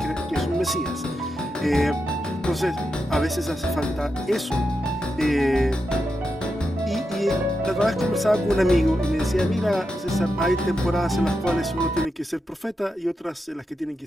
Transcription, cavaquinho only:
5.91 E4 A4 C#5 E5
6.25 E4 A4 C#5 E5
6.41 E4 A4 C#5 E5
6.79 A4 C#5 E5
6.94 E4 A4 C#5 E5
7.10 A4 C#5 E5
7.29 E4 A4 C#5 F#5
7.63 E4 A4 C#5 F#5
7.80 E4 A4 C#5 F#5
7.99 E4 A4 C#5 F#5
8.33 E4 A4 C#5 F#5
8.50 A4 C#5 F#5
8.70 D4 A4 B4
9.04 D4 A4 B4 D5
9.19 D4 A4 B4 D5
9.57 A4 B4 D5
9.72 D4 A4 B4 D5
9.88 A4 B4 D5
10.07 F#4 G4 B4 D5
10.41 F#4 G4 B4 D5
10.57 F#4 G4 B4 D5
10.76 F#4 G4 B4 D5
11.10 F#4 G4 B4 D5
11.27 G4 B4 D5
11.47 D#4 A4 B4 D#5
11.81 D#4 A4 B4 D#5
11.97 D#4 A4 B4 D#5

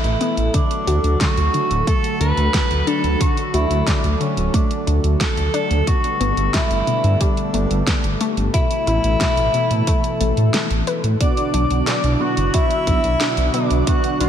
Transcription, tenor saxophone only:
Already playing: E4
0.54 D4
1.21 F#4
1.87 A4
2.21 B4
2.87 A4
3.21 F#4
3.54 E4
3.87 D4
4.21 C#4
4.54 D4
5.21 A4
5.87 F#4
6.54 E4
7.21 D4
8.54 E4
11.21 D4
11.87 D4
12.21 F#4
12.54 E4
13.54 D4
13.87 F#4
14.21 F#4

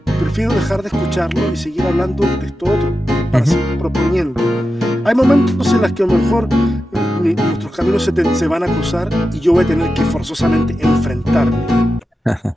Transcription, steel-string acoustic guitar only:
0.07 D#3 F#3 C4 D#4 G#4
0.50 D#3 F#3 C4 D#4 G#4
0.93 D#3 F#3 C4 D#4 G#4
1.36 D#3 F#3 C4 D#4 G#4
1.78 C#3 G#3 C4 F4 G#4
2.21 C#3 G#3 C4 F4 G#4
2.65 C#3 G#3 C4 F4 G#4
3.07 C#3 G#3 C4 F4 G#4
3.50 C#3 F3 G#3 C#4 F4 A#4
3.95 C#3 F3 G#3 C#4 F4 A#4
4.38 C#3 F3 G#3 C#4 F4 A#4
4.81 C#3 F3 G#3 C#4 F4 A#4
5.23 C#3 F3 A#3 C#4 F#4
5.64 C#3 F3 A#3 C#4 F#4
6.09 C#3 F3 A#3 C#4 F#4
6.51 C#3 F3 A#3 C#4 F#4
6.95 C#3 F#3 C#4 D#4 G#4
7.37 C#3 F#3 C#4 D#4 G#4
7.80 E3 B3 D4 G#4
8.24 E3 B3 D4 G#4
8.66 C#3 E3 A3 C#4 G#4
9.11 C#3 E3 A3 C#4 G#4
9.54 C#3 E3 A3 C#4 G#4
9.80 A3 C#4 G#4
9.97 C#3 E3 A3 C#4 G#4
10.40 C#3 E3 A#3 C#4 F#4
10.83 C#3 E3 A#3 C#4 F#4
11.26 C#3 E3 A#3 C#4 F#4
11.52 A#3 C#4 F#4
11.68 C#3 E3 A#3 C#4 F#4

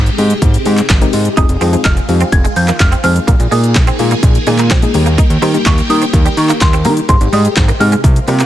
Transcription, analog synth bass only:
Already playing: G#1
0.18 G#2
0.42 G#1
0.66 G#2
0.90 G#1
1.13 G#2
1.37 F1
1.49 F1
1.61 F2
1.85 F1
2.09 F2
2.32 F1
2.56 F2
2.80 F1
3.04 F2
3.28 A#1
3.40 A#1
3.52 A#2
3.76 A#1
3.99 A#2
4.23 A#1
4.47 A#2
4.71 A#1
4.94 D#2
5.30 D#2
5.42 D#3
5.66 D#2
5.90 D#3
6.13 D#2
6.37 D#3
6.61 D#2
6.85 D#3
7.09 G#1
7.21 G#1
7.33 G#2
7.57 G#1
7.80 G#2
8.04 C2
8.28 C3

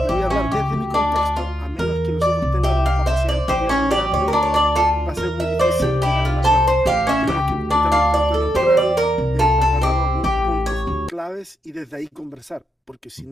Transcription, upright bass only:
0.09 A1
0.52 C#2
0.73 D2
1.79 E2
2.42 C2
3.48 A1
4.12 D2
5.17 E2
5.80 C2
6.85 A1
7.28 C#2
7.49 D2
8.54 E2
9.18 C2
10.24 A1
10.87 D2

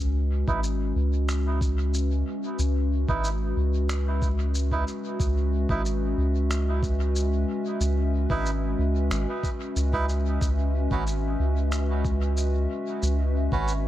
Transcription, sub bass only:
0.00 C#2
0.48 G#1
0.96 C#2
2.59 C#2
3.08 G#1
3.57 C#2
5.20 C#2
5.69 G#1
6.18 C#2
7.81 C#2
8.30 G#1
8.79 C#2
9.11 G#1
9.76 C#2
10.41 C#2
10.91 G#1
11.40 C#2
13.03 C#2
13.52 G#1

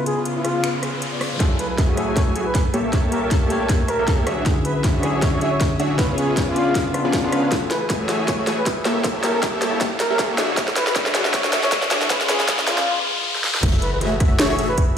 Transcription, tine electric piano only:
Already playing: C#3 B3 F4
1.38 F#3 E4 G#4 A4
1.95 F#3 E4 G#4
1.99 A4
2.92 G4 C#5
3.48 A3 G4 A#4
3.52 C#5
4.44 D3 C#4 E4 F#4
4.48 G#4
5.01 D3 C#4 E4 F#4
5.05 G#4
5.97 C#3 B3
6.01 F4
6.55 C#3 B3 D4 F4
6.93 C#3 B3 D4 F4
7.23 C#3 B3 D4 F4

